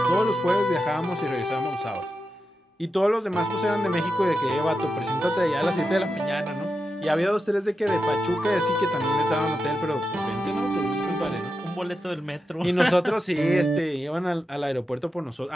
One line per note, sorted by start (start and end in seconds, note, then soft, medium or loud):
0.00 1.61 B2 medium
0.00 0.47 G3 medium
0.04 0.44 B4 medium
0.04 0.15 B4 loud
0.04 0.48 B5 loud
0.14 0.23 A4 medium
0.22 0.49 B4 medium
0.48 1.00 B4 medium
0.48 0.95 B4 medium
0.48 0.77 B5 medium
0.76 1.07 A5 medium
0.99 1.06 A4 medium
1.04 1.11 G4 medium
1.04 2.19 G4 medium
1.04 2.19 G5 medium
1.12 1.18 G4 medium
1.19 1.26 G4 medium
1.27 1.33 G4 soft
1.34 1.41 G4 soft
1.43 1.49 G4 soft
1.50 1.56 G4 medium
1.57 1.64 G4 soft
1.65 1.71 G4 soft
1.73 1.79 G4 soft
1.81 1.86 G4 soft
1.87 1.94 G4 soft
1.95 2.01 G4 medium
2.02 2.09 G4 soft
3.33 4.48 A2 soft
3.33 3.49 A4 medium
3.37 3.49 A5 medium
3.49 3.94 A4 medium
3.49 3.90 A4 medium
3.49 3.88 A5 medium
3.86 3.96 D6 medium
3.93 4.01 B4 medium
3.93 4.32 B4 medium
3.93 4.53 B5 medium
3.99 4.08 D5 medium
4.06 4.51 B4 medium
4.36 4.49 B4 medium
4.49 6.18 A2 soft
4.49 4.79 A4 medium
4.49 4.76 A4 medium
4.49 4.79 A5 medium
4.77 5.04 G4 medium
4.77 5.05 G4 medium
4.77 5.09 G5 medium
5.02 5.21 A4 medium
5.02 5.07 B4 medium
5.07 5.20 A4 medium
5.07 5.23 A5 medium
5.20 5.64 B4 medium
5.20 5.60 B4 medium
5.20 5.65 B5 medium
5.61 7.31 G3 medium
5.61 5.78 G4 medium
5.61 5.76 G4 medium
5.61 5.77 G5 medium
5.76 6.21 E4 medium
5.76 6.17 E4 medium
5.76 6.21 E5 medium
6.19 6.47 D4 medium
6.19 6.45 D4 medium
6.19 6.46 D5 medium
6.46 6.99 D4 medium
6.46 7.28 D4 medium
6.46 7.27 D5 medium
7.03 7.29 G4 medium
7.87 8.99 A2 medium
7.87 8.01 A4 medium
7.87 8.02 A4 medium
7.87 8.01 A5 medium
8.02 8.47 A4 medium
8.02 8.28 A4 medium
8.02 8.39 A5 medium
8.28 8.42 G4 medium
8.38 8.46 D6 medium
8.44 8.51 B4 medium
8.44 9.03 B4 medium
8.44 9.03 B5 loud
8.52 8.58 B4 medium
8.59 8.66 B4 medium
8.67 8.74 B4 medium
8.75 8.82 B4 medium
8.84 8.90 B4 medium
8.91 8.97 B4 medium
9.00 10.73 A2 medium
9.00 9.57 A4 medium
9.00 9.10 A4 medium
9.00 9.33 A5 medium
9.11 9.17 A4 medium
9.19 9.25 A4 medium
9.27 9.31 A4 soft
9.31 9.39 A4 medium
9.31 9.61 G5 medium
9.40 9.45 A4 soft
9.46 9.53 A4 medium
9.57 10.16 A4 medium
9.57 9.99 A4 medium
9.57 10.16 A5 medium
10.02 10.15 A4 medium
10.13 11.90 G3 medium
10.13 11.90 G4 medium
10.13 10.23 G4 medium
10.13 11.88 G5 medium
10.24 10.31 G4 soft
10.32 10.38 G4 soft
10.39 10.46 G4 soft
10.44 11.61 D4 soft
10.44 10.53 G4 soft
10.55 10.61 G4 soft
10.63 10.69 G4 soft
10.70 10.77 G4 soft
10.70 11.91 G4 soft
10.79 10.84 G4 soft
10.85 10.91 G4 soft
10.92 10.99 G4 soft
11.00 11.06 G4 soft
11.00 12.21 A4 soft
11.07 11.13 G4 soft
11.14 11.20 G4 soft
11.21 11.28 G4 soft
11.29 11.35 G4 soft
11.29 12.50 D5 soft
11.36 11.42 G4 soft
11.44 11.50 G4 soft
11.51 11.57 G4 soft
11.59 11.65 G4 soft
11.66 11.74 G4 soft
13.36 13.80 D3 medium
13.36 13.80 D5 medium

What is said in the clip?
Todos los jueves viajábamos y regresábamos los sábados. Y todos los demás pues eran de México y de que, eh, vato, preséntate allá a las 7 de la mañana, ¿no? Y había dos, tres de que de Pachuca y así que también les daban hotel, pero pues vente en autobús, Entonces, compadre, un- ¿no? Un boleto del metro. Y nosotros sí, este, iban al, al aeropuerto por nosotros.